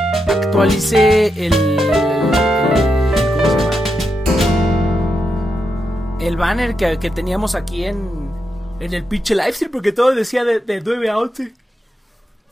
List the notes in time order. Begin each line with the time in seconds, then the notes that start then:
Already playing: F2 F5
0.13 D#5, snare
0.27 G2 G4 A#4 D#5, brush sweep, snare
0.54 F3 G3 A#3 C#4
0.68 D#2, snare, hi-hat pedal
0.83 snare
0.95 G5, snare
1.09 F2, brush sweep, snare
1.50 G2 C#5, snare, hi-hat pedal
1.78 C5, snare
1.89 E2 D#5 E5
1.93 G4 A4, brush sweep, snare
2.20 E3 G3 A3 C4
2.33 D2 F5, snare, hi-hat pedal
2.37 A4 C5
2.63 E3 G3 A3 D4
2.71 E5
2.75 C2 G4 A4, brush sweep, snare
3.13 A#1 D5, snare, hi-hat pedal
3.39 E3 D5
3.43 G3 A3 C4 G4 A4, snare
3.58 A1, snare
3.72 snare
3.85 snare
3.98 G1, snare, hi-hat pedal
4.26 F2 E3 G3 A3 C4, kick, crash
4.35 F2 E3
4.40 F1 G3 F5, snare, china
4.47 A3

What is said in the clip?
actualicé el, el, ¿cómo se llama? El banner que, que teníamos aquí en, en el pinche livestream, porque todo decía de, de 9 a 11.